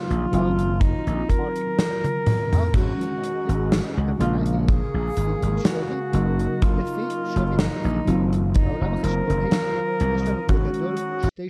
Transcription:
Already playing: C#3 F#3 A#3 D#4 F4
0.10 A#1, closed hi-hat
0.31 F#1 D#3 F#3 C4 F4, closed hi-hat
0.59 closed hi-hat
0.81 D#4, kick, closed hi-hat
1.07 A#1, closed hi-hat
1.29 A#4, kick, closed hi-hat
1.56 closed hi-hat
1.79 snare, closed hi-hat
2.04 closed hi-hat, high tom
2.26 closed hi-hat, mid tom
2.53 closed hi-hat, mid tom
2.73 G#1 D#3 G#3 C#4 F#4 G#4 D#5 F#5 C#6, kick, closed hi-hat, crash
3.01 closed hi-hat
3.24 closed hi-hat
3.49 G#1, closed hi-hat
3.72 snare, closed hi-hat
3.97 C#2
4.18 A#1 C#3 G#3 A#3 F4 A#4 F5 G#5, closed hi-hat
4.46 closed hi-hat
4.68 G#4, kick, closed hi-hat
4.94 A#1
5.17 G#1, closed hi-hat
5.42 G#1, closed hi-hat
5.65 F#4, snare, closed hi-hat
6.12 F#1 C#3 F#3 A#3 D#4 A#4 D#5, closed hi-hat
6.39 closed hi-hat
6.62 F#1 F4, kick, closed hi-hat
6.87 closed hi-hat
7.10 closed hi-hat
7.36 F#1, closed hi-hat
7.59 D#4, snare, closed hi-hat
7.84 A#1
8.05 F#1 D#3 F#3 C4 F4 C5 F5 D#6, closed hi-hat
8.33 closed hi-hat
8.54 D#4, kick, closed hi-hat
8.81 F#1
9.04 F#1 A#4, closed hi-hat
9.29 F#1, closed hi-hat
9.51 snare, closed hi-hat
10.00 C2, closed hi-hat
10.26 closed hi-hat
10.47 G#1 D#3 G#3 C#4 F#4 C#5 G#5, kick, closed hi-hat
10.74 closed hi-hat
10.97 closed hi-hat
11.23 G#1, closed hi-hat

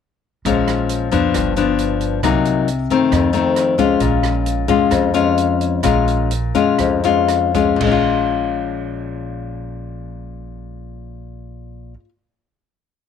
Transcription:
0.45 A#1 A#2 F3 G#3 C#4, kick, closed hi-hat
0.68 cross-stick, closed hi-hat
0.89 closed hi-hat
1.11 F2 F3 B3 D4, kick, closed hi-hat
1.34 G1 G2, kick, cross-stick, closed hi-hat
1.56 F3 B3 D4, closed hi-hat
1.78 closed hi-hat
2.01 closed hi-hat
2.23 C2 C3 F#3 A#3 D#4, kick, cross-stick, closed hi-hat
2.45 closed hi-hat
2.68 closed hi-hat
2.90 F#2 D#3 A3 C4, closed hi-hat
3.12 F2, kick, cross-stick, closed hi-hat
3.33 D#3 A3 C4, closed hi-hat
3.56 cross-stick, closed hi-hat
3.78 G#3 C#4 F4, kick, closed hi-hat
4.00 A#1 A#2, kick, closed hi-hat
4.23 cross-stick, closed hi-hat
4.46 closed hi-hat
4.68 F2 G#3 C#4 F4, kick, closed hi-hat
4.91 F2, kick, cross-stick, closed hi-hat
5.14 G#3 C#4 F4, closed hi-hat
5.38 closed hi-hat
5.61 closed hi-hat
5.83 A#1 A#2 G#3 C#4 F4, kick, cross-stick, closed hi-hat
6.08 closed hi-hat
6.31 closed hi-hat
6.55 F2 G#3 C#4 F4, closed hi-hat
6.78 F2, kick, cross-stick, closed hi-hat
7.03 G#3 C#4 F4, closed hi-hat
7.28 cross-stick, closed hi-hat
7.54 G#3 C#4 F4, kick, closed hi-hat
7.76 A#2
7.80 A#1 G#3, kick, crash
7.87 C#4
7.91 F4

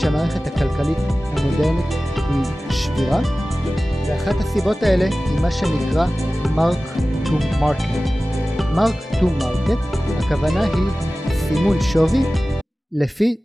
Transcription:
Already playing: C3 A3 C4 E4 G4 B4
0.02 A1 G4 G5, kick, cross-stick, cabasa
0.16 E5, cabasa
0.28 C5, cabasa
0.45 cabasa
0.52 D3 D4 E4 E5
0.56 E1 G3 G4 B4 D5, kick, cabasa
0.69 D5, low conga, cabasa
0.84 cabasa
0.96 B1 B4, high conga, cabasa
1.09 B5, kick, cabasa
1.23 G5, cabasa
1.36 E1 A4 E5, cross-stick, cabasa
1.49 D4 E4 G4 B4, high conga, cabasa
1.63 B4 E5, kick, cabasa
1.77 E1 D5, cabasa
1.86 D4 E4
1.90 G4 B4, cabasa
2.04 B4, cabasa
2.16 E1 G4 B5, kick, cross-stick, cabasa
2.31 G5, cabasa
2.43 E5, low conga, cabasa
2.59 cabasa
2.66 D4 E4
2.70 E1 G4 B4 E5, kick, cabasa
2.85 D5, low conga, cabasa
2.96 C5, high conga, cabasa
3.11 B1 B4, high conga, cabasa
3.24 D5 B5, kick, cabasa
3.38 G5, high conga, cabasa
3.50 E1 E5, cabasa
3.63 D4 E4 G4 B4, high conga, cabasa
3.77 G4 E5, kick, cabasa
3.91 E1 D5, cabasa
4.00 D4 E4
4.04 G4 B4, cabasa
4.19 B4, cabasa
4.30 E1 B5, kick, cross-stick, cabasa
4.45 G5, cabasa
4.58 E5, cabasa
4.73 cabasa
4.81 A1 C4 E4 C5, kick
4.85 C3 A3 G4 A4 B4, cabasa
4.98 B4, low conga, cabasa
5.11 B4, cabasa
5.25 E1 A4, high conga, cabasa
5.37 G5, kick, cabasa
5.52 E5, cabasa
5.64 A1 C5, cross-stick, cabasa
5.78 C4 E4 G4 C5, high conga, cabasa
5.90 C5, kick, cabasa
6.05 A1 B4, cabasa
6.15 C4 E4, cabasa
6.20 G4 C5
6.32 A4, cabasa
6.45 A1 G5, kick, cross-stick, cabasa
6.59 E5, cabasa
6.71 C5, low conga, cabasa
6.87 cabasa
6.95 A1 C4 E4 C5, kick
6.99 G4 A4 B4, cabasa
7.12 B4, low conga, cabasa
7.25 C5, high conga, cabasa
7.39 E1 A4 E5, high conga, cabasa
7.51 E5 G5, kick, cabasa
7.66 E5, cabasa
7.78 A1 C5 G5, cabasa
7.92 C4 E4 G4 B4, high conga, cabasa
8.05 C5 G5, kick, cabasa
8.19 A1 B4, cabasa
8.30 C4 E4, cabasa
8.34 G4 B4
8.47 A4, cabasa
8.59 A1 D5 G5, kick, cross-stick, cabasa
8.74 E5, cabasa
8.85 C5, cabasa
9.01 cabasa
9.10 E1 D3 G3 D4 E4 E5, kick, cabasa
9.15 G4 B4
9.26 D5, low conga, cabasa
9.40 D5, cabasa
9.54 B1 B4, high conga, cabasa
9.66 B5, kick, cabasa
9.81 G5, cabasa
9.93 E1 E5, cross-stick, cabasa
10.06 D4 E4 G4 B4, high conga, cabasa
10.20 B4 E5, kick, cabasa
10.34 E1 D5, cabasa
10.44 D4 E4, cabasa
10.49 G4 B4 D5
10.60 B4, cabasa
10.72 E1 B5, kick, cross-stick, cabasa
10.87 G5, cabasa
11.00 E5, low conga, cabasa
11.15 cabasa
11.24 E1 D4 E4 E5, kick, cabasa
11.29 G4 A4 B4
11.41 D5, low conga, cabasa
11.54 B4, high conga, cabasa
11.67 B1 B4, high conga, cabasa
11.80 B5, kick, cabasa
11.94 G5, cabasa
12.07 E1 E5, cabasa
12.20 D4 E4 G4 B4, high conga, cabasa
12.34 G4 E5, kick, cabasa
12.48 E1 D5, cabasa

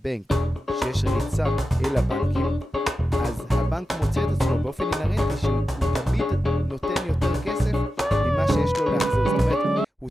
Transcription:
0.30 E1 D4 G#4 C#5, cajon bass
0.43 muted clean electric guitar stroke, cajon slap
0.56 muted clean electric guitar stroke, cajon slap
0.68 D4 G#4 C#5, muted picked electric bass stroke, cajon slap
0.82 muted picked electric bass stroke, cajon slap
0.93 G1, muted clean electric guitar stroke
1.06 D4 G#4 C#5, cajon bass
1.20 muted clean electric guitar stroke, cajon bass
1.32 G#1, muted clean electric guitar stroke, cajon slap
1.45 D4 G#4 C#5, cajon slap
1.58 muted clean electric guitar stroke, cajon bass, cajon slap
1.71 E1, muted clean electric guitar stroke, cajon bass
1.84 muted picked electric bass stroke, cajon slap
1.96 B1, muted clean electric guitar stroke, cajon bass, cajon slap
2.09 D4 G#4 C#5, cajon slap
2.22 F#1, muted clean electric guitar stroke, cajon slap
2.35 E1 D4 G#4 C#5, cajon slap
2.48 muted clean electric guitar stroke, cajon slap
2.60 muted clean electric guitar stroke, cajon slap
2.74 D4 G#4 C#5, muted picked electric bass stroke, cajon slap
2.86 muted picked electric bass stroke, cajon slap
2.99 E1, muted clean electric guitar stroke
3.12 D4 G#4 C#5, cajon bass
3.25 muted clean electric guitar stroke, cajon bass
3.37 muted picked electric bass stroke, muted clean electric guitar stroke, cajon slap
3.50 B1 D4 G#4 C#5, cajon bass, cajon slap
3.63 muted clean electric guitar stroke, cajon slap
3.76 muted clean electric guitar stroke, cajon slap
3.90 cajon slap
4.02 G#1, muted clean electric guitar stroke, cajon bass, cajon slap
4.14 E1 D4 G#4 C#5, cajon slap
4.27 F#1, muted clean electric guitar stroke, cajon slap
4.40 E1 D4 G#4 C#5, cajon bass
4.53 muted clean electric guitar stroke, cajon slap
4.67 muted clean electric guitar stroke, cajon slap
4.79 D4 G#4 C#5, muted picked electric bass stroke, cajon slap
4.91 muted picked electric bass stroke, cajon slap
5.04 G1, muted clean electric guitar stroke
5.17 D4 G#4 C#5, cajon bass
5.30 muted clean electric guitar stroke, cajon bass
5.43 G#1 D4 G#4 C#5, cajon slap
5.57 cajon slap
5.68 muted clean electric guitar stroke, cajon bass, cajon slap
5.81 E1 D4 G#4 C#5, cajon bass
5.94 muted picked electric bass stroke, cajon slap
6.06 B1, muted clean electric guitar stroke, cajon bass, cajon slap
6.19 D4 G#4 C#5, cajon slap
6.31 F#1, muted clean electric guitar stroke, cajon slap
6.44 E1 D4 G#4 C#5, cajon slap
6.57 muted clean electric guitar stroke, cajon slap
6.69 muted clean electric guitar stroke, cajon slap
6.82 D4 G#4 C#5, muted picked electric bass stroke, cajon slap
6.96 muted picked electric bass stroke, cajon slap
7.09 E1, muted clean electric guitar stroke, cajon slap
7.21 D4 G#4 C#5, cajon bass
7.34 muted clean electric guitar stroke, cajon bass
7.47 D4 G#4 C#5, muted picked electric bass stroke
7.59 B1, muted clean electric guitar stroke, cajon bass, cajon slap
7.73 D4 G#4 C#5, cajon slap
7.85 muted clean electric guitar stroke, cajon slap
7.97 D5, muted clean electric guitar stroke, cajon slap
8.11 G#1 D4 G#4 C#5, cajon bass, cajon slap
8.23 E1, muted clean electric guitar stroke, cajon slap
8.35 F#1 C#5, muted clean electric guitar stroke, cajon slap
8.49 E1 D3 F#3 G#3 C#4 D4 G#4 B4 C#5, cajon bass
8.62 muted clean electric guitar stroke
8.75 muted clean electric guitar stroke, cajon slap, clap
8.86 D3 F#3 G#3 C#4 D4 G#4 C#5, muted picked electric bass stroke
9.00 G#3 C#4 B4, muted clean electric guitar stroke, muted picked electric bass stroke, cajon slap, clap
9.13 G#1, muted clean electric guitar stroke, cajon slap
9.25 D3 F#3 G#3 C#4 D4 G#4 D5, cajon slap
9.38 B1, muted clean electric guitar stroke, cajon bass
9.50 D4 G#4 C#5 D5
9.63 D3 F#3 G#3 C#4, muted clean electric guitar stroke, cajon slap
9.76 G#3 C#4 D4 G#4 C#5 E5, cajon slap

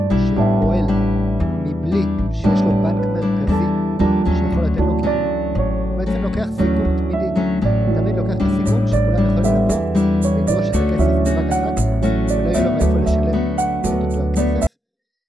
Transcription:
Already playing: E3 A3 D4 C5 D5
0.10 B1 G3 D4 E4
0.36 A1 A2 G3 B3 D4 E5
0.62 A1
0.88 G3 D4 E4
1.40 E2 E3
1.91 G3 D4 E4
2.18 A1
2.44 A1 A2 G3 B3 D4 E4
2.70 A1
2.99 B4
3.22 G3 D4 E4
3.47 E2 E3 G3 D4 E4
3.52 A4
3.99 D#2 F3 G3 A#3 D4
4.25 D#2 F#3 A3 C#4
4.51 D2 D3
4.77 D2 E3 F#3 D4
5.03 F#3 A3 C#4 D5
5.55 A1 A2 C#5
6.06 F#3 A3 C#4
6.33 D2
6.58 D2 D3 E3 F#3 A3 C#4
6.85 D2
7.13 E5
7.36 F#3 A3 C#4
7.61 A1 A2 F#3 A3 C#4 D5
7.87 E3 F#3 C#4
8.40 D2 G3 D4 E4
8.66 A1 A2, shaker
8.92 A1 D5, shaker
9.17 G3 D4 E4
9.43 D3 G3 B3 E5, shaker
9.69 E2 E3, shaker
9.95 G3 D4 E4, shaker
10.22 C#5, shaker
10.47 A1 D5, shaker
10.73 D2 D3 A3 C#4 F#4, shaker
10.98 D2 E3 F#3 C#4 E5, shaker
11.25 A3 C#4 F#4, shaker
11.51 F#5, shaker
11.77 A1 A2, shaker
12.02 E3 F#3 A3 C#4 F#4, shaker
12.28 D5, shaker
12.54 D2 A3 B3 F#4 E5, shaker
12.80 D2 D3 F#3 A3 B3, shaker
13.06 D2 E5, shaker
13.33 A3 B3 F#4
13.58 F#5, shaker
13.83 D2 D3 F#3 A3 B3, shaker
14.10 shaker
14.36 A3 B3 F#4 D5, shaker
14.62 D2 E5, shaker

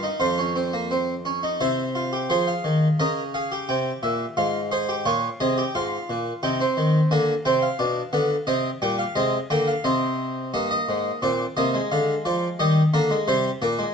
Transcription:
Already playing: A#4
0.03 D#4
0.20 F2 F4 C5
0.38 C#4
0.56 C4
0.73 A#3
0.91 C4
1.25 C#4
1.43 D#4
1.61 C3 E4 C5
1.95 F4
2.13 G4
2.30 F3 G#4 C5
2.47 F5
2.64 D#3
3.00 C#3 A#4 D#5
3.34 G#4 F5
3.52 G4
3.69 C3 G5
4.03 A#2 E5
4.37 G#2 F4 F5
4.72 G#4 C5
4.89 G4
5.05 A#2 F4 C#5
5.40 C3 G#4 D#5
5.58 G4
5.75 G#2 F4 F5
6.10 A#2
6.43 C3 D#4 G5
6.60 C4
6.77 D#3
7.11 D3 A#3 G#5
7.45 C3 C4 G5
7.62 F5
7.79 B2 D4
8.13 D3 B3
8.47 C3 C4 D#5
8.82 A#2 G3 G5
8.99 F5
9.15 C3 G#3 D#5
9.50 D3 A#3 G5
9.68 F5
9.84 C3 C4 D#5
10.54 G2 A#3 D#5
10.71 D#5
10.89 G#2
11.22 A#2 C4 D5
11.57 C3 A#3 D#5
11.74 G#3
11.92 D3 F5
12.25 F3 D5
12.59 D#3 G3 D#5
12.94 D3 A#3 A#4
13.11 G#3
13.28 C3 G3 C5
13.62 A#2 A#3 D5
13.79 G#3

